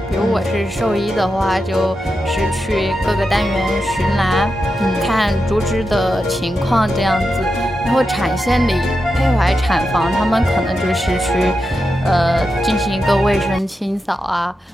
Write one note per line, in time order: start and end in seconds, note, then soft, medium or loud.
0.11 0.63 F2 medium
0.11 0.32 F3 medium
0.11 0.32 G#3 medium
0.11 0.32 C#4 medium
0.11 0.32 F4 medium
0.11 0.32 A#4 medium
0.44 0.55 F3 medium
0.44 0.55 G#3 medium
0.44 0.55 C#4 medium
0.44 0.55 F4 medium
0.44 0.55 A#4 medium
0.76 1.27 A#1 medium
0.76 0.95 F3 medium
0.76 0.95 G#3 medium
0.76 0.95 C#4 medium
0.76 0.96 F4 medium
0.76 0.94 A#4 medium
0.95 1.08 C#4 soft
0.95 1.08 F4 soft
0.95 1.07 A#4 soft
1.08 1.19 F3 medium
1.08 1.19 G#3 medium
1.08 1.19 C#4 medium
1.08 1.19 F4 medium
1.08 1.19 A#4 medium
1.40 1.92 F2 medium
1.40 1.61 F3 medium
1.40 1.61 G#3 medium
1.40 1.61 C#4 medium
1.40 1.61 F4 medium
1.40 1.61 A#4 medium
1.74 1.84 F3 medium
1.74 1.84 G#3 medium
1.74 1.84 C#4 medium
1.74 1.84 F4 medium
1.74 1.85 A#4 medium
1.95 2.24 F#5 medium
2.05 2.31 D#2 medium
2.05 2.24 D#3 medium
2.05 2.24 F#3 medium
2.05 2.24 C#4 medium
2.05 2.25 D#4 medium
2.05 2.24 A#4 medium
2.25 2.38 C#4 soft
2.25 2.37 D#4 soft
2.25 2.37 A#4 soft
2.25 2.56 A#5 medium
2.37 2.64 F1 medium
2.37 2.48 D#3 medium
2.37 2.48 F#3 medium
2.37 2.49 C#4 medium
2.37 2.49 D#4 medium
2.37 2.49 A#4 medium
2.69 2.97 F#1 medium
2.69 2.90 D#3 medium
2.69 2.90 F#3 medium
2.69 2.90 C#4 medium
2.69 2.90 D#4 medium
2.69 2.90 A#4 medium
2.69 2.79 C6 medium
2.90 3.23 A#5 medium
3.01 3.29 G#1 medium
3.01 3.13 D#3 medium
3.01 3.13 F#3 medium
3.01 3.13 C#4 medium
3.01 3.13 D#4 medium
3.01 3.13 A#4 medium
3.22 3.33 D#6 medium
3.34 3.85 A#1 medium
3.34 3.53 F3 medium
3.34 3.53 G#3 medium
3.34 3.53 C#4 medium
3.34 3.53 F4 medium
3.34 3.52 A#4 medium
3.34 3.54 C#6 medium
3.54 3.67 C#4 soft
3.54 3.66 F4 soft
3.54 3.66 A#4 soft
3.54 3.84 C6 medium
3.67 3.77 F3 medium
3.67 3.77 G#3 medium
3.67 3.78 C#4 medium
3.67 3.78 F4 medium
3.67 3.78 A#4 medium
3.86 4.16 A#5 medium
3.97 4.49 F1 medium
3.97 4.19 F3 medium
3.97 4.19 G#3 medium
3.97 4.19 C#4 medium
3.97 4.20 F4 medium
3.97 4.20 A#4 medium
4.31 4.41 F3 medium
4.31 4.42 G#3 medium
4.31 4.42 C#4 medium
4.31 4.42 F4 medium
4.31 4.42 A#4 medium
4.31 4.61 G#5 medium
4.62 5.14 A#1 medium
4.62 4.82 F3 medium
4.62 4.82 G#3 medium
4.62 4.82 C#4 medium
4.62 4.82 F4 medium
4.62 4.81 A#4 medium
4.62 5.11 G#5 medium
4.82 4.94 C#4 soft
4.82 4.94 F4 soft
4.82 4.94 A#4 soft
4.95 5.06 F3 medium
4.95 5.06 G#3 medium
4.95 5.06 C#4 medium
4.95 5.06 F4 medium
4.95 5.06 A#4 medium
5.27 5.79 F1 medium
5.27 5.48 F3 medium
5.27 5.48 G#3 medium
5.27 5.48 C#4 medium
5.27 5.48 F4 medium
5.27 5.48 A#4 medium
5.60 5.71 F3 medium
5.60 5.71 G#3 medium
5.60 5.71 C#4 medium
5.60 5.72 F4 medium
5.60 5.72 A#4 medium
5.91 6.43 A#1 medium
5.91 6.11 F3 medium
5.91 6.11 G#3 medium
5.91 6.11 C#4 medium
5.91 6.11 F4 medium
5.91 6.11 A#4 medium
6.12 6.23 C#4 soft
6.12 6.24 F4 soft
6.12 6.24 A#4 soft
6.23 6.35 F3 medium
6.23 6.35 G#3 medium
6.23 6.35 C#4 medium
6.23 6.35 F4 medium
6.23 6.35 A#4 medium
6.56 7.08 F1 medium
6.56 6.76 F3 medium
6.56 6.76 G#3 medium
6.56 6.76 C#4 medium
6.56 6.77 F4 medium
6.56 6.77 A#4 medium
6.88 6.99 F3 medium
6.88 6.99 G#3 medium
6.88 7.00 C#4 medium
6.88 7.00 F4 medium
6.88 7.00 A#4 medium
7.08 7.38 F5 medium
7.20 7.72 F#1 medium
7.20 7.39 C#3 medium
7.20 7.39 F3 medium
7.20 7.41 F#3 medium
7.20 7.39 A#3 medium
7.20 7.40 C#4 medium
7.20 7.42 F4 medium
7.20 7.40 F#4 medium
7.20 7.42 A#4 medium
7.41 7.54 A#3 soft
7.41 7.54 C#4 soft
7.41 7.53 F#4 soft
7.41 7.87 G#5 medium
7.52 7.65 C#3 medium
7.52 7.65 F3 medium
7.52 7.64 F#3 medium
7.52 7.65 A#3 medium
7.52 7.65 C#4 medium
7.52 7.64 F4 medium
7.52 7.65 F#4 medium
7.52 7.64 A#4 medium
7.84 8.36 C#2 medium
7.84 8.06 C#3 soft
7.84 8.06 F3 medium
7.84 8.05 F#3 medium
7.84 8.06 A#3 medium
7.84 8.06 C#4 medium
7.84 8.06 F4 medium
7.84 8.07 F#4 medium
7.84 8.06 A#4 medium
7.84 8.06 A#5 medium
8.06 8.39 F#5 medium
8.17 8.29 C#3 medium
8.17 8.29 F3 medium
8.17 8.28 F#3 medium
8.17 8.29 A#3 medium
8.17 8.29 C#4 medium
8.17 8.29 F4 medium
8.17 8.30 F#4 medium
8.17 8.29 A#4 medium
8.38 8.68 C6 medium
8.49 9.01 F1 medium
8.49 8.69 F3 medium
8.49 8.69 C4 medium
8.49 8.69 D#4 medium
8.49 8.69 A4 medium
8.70 8.82 C4 soft
8.70 8.83 D#4 soft
8.70 8.82 A4 soft
8.70 9.03 A5 medium
8.83 8.93 F3 medium
8.83 8.94 C4 medium
8.83 8.94 D#4 medium
8.83 8.94 A4 medium
9.04 9.33 F5 medium
9.14 9.66 C2 medium
9.14 9.35 F3 medium
9.14 9.35 C4 medium
9.14 9.35 D#4 medium
9.14 9.35 A4 medium
9.46 9.57 F3 medium
9.46 9.58 C4 medium
9.46 9.58 D#4 medium
9.46 9.58 A4 medium
9.46 9.65 F#5 medium
9.68 9.97 G#5 medium
9.78 10.30 A#1 medium
9.78 9.98 F3 medium
9.78 9.98 G#3 medium
9.78 9.98 C#4 medium
9.78 9.98 F4 medium
9.78 9.99 A#4 medium
10.00 10.12 C#4 soft
10.00 10.12 F4 soft
10.00 10.11 A#4 medium
10.00 10.29 A#5 medium
10.13 10.23 F3 medium
10.13 10.23 G#3 medium
10.13 10.23 C#4 medium
10.13 10.23 F4 medium
10.13 10.23 A#4 medium
10.33 10.45 F#5 medium
10.42 10.94 F2 medium
10.42 10.64 F3 medium
10.42 10.65 G#3 medium
10.42 10.64 F5 medium
10.46 10.65 C#4 medium
10.46 10.65 F4 medium
10.46 10.65 A#4 medium
10.64 10.76 D#5 medium
10.76 10.87 F3 medium
10.76 10.87 G#3 medium
10.76 10.87 C#4 medium
10.76 10.87 F4 medium
10.76 10.87 A#4 medium
10.76 10.96 F5 medium
10.97 11.26 F#5 medium
11.06 11.59 A#1 medium
11.06 11.27 F3 medium
11.06 11.27 G#3 medium
11.06 11.27 C#4 medium
11.06 11.28 F4 medium
11.06 11.27 A#4 medium
11.28 11.40 C#4 soft
11.28 11.40 F4 soft
11.28 11.40 A#4 medium
11.28 11.58 G#5 medium
11.41 11.51 F3 medium
11.41 11.51 G#3 medium
11.41 11.51 C#4 medium
11.41 11.52 F4 medium
11.41 11.52 A#4 medium
11.62 12.03 A5 medium
11.71 12.23 F1 medium
11.71 11.93 F3 medium
11.71 11.93 C4 medium
11.71 11.94 D#4 medium
11.71 11.94 A4 medium
12.05 12.16 F3 medium
12.05 12.16 C4 medium
12.05 12.16 D#4 medium
12.05 12.16 A4 medium
12.27 12.39 F5 medium
12.36 12.88 A#1 medium
12.36 12.56 F3 medium
12.36 12.56 G#3 medium
12.36 12.56 C#4 medium
12.36 12.56 F4 medium
12.36 12.56 A#4 medium
12.36 12.57 F#5 medium
12.56 12.69 C#4 soft
12.56 12.69 F4 soft
12.56 12.69 A#4 medium
12.56 12.86 G#5 medium
12.70 12.80 F3 medium
12.70 12.80 G#3 medium
12.70 12.80 C#4 medium
12.70 12.80 F4 medium
12.70 12.80 A#4 medium
13.00 13.28 C2 medium
13.00 13.21 F3 medium
13.00 13.21 G#3 medium
13.00 13.22 C#4 medium
13.00 13.22 F4 medium
13.00 13.22 A#4 medium
13.00 13.22 A#5 loud
13.21 13.51 G#5 medium
13.33 13.59 C#2 medium
13.33 13.44 F3 medium
13.33 13.44 G#3 medium
13.33 13.44 C#4 medium
13.33 13.45 F4 medium
13.33 13.45 A#4 medium
13.54 13.59 C#6 medium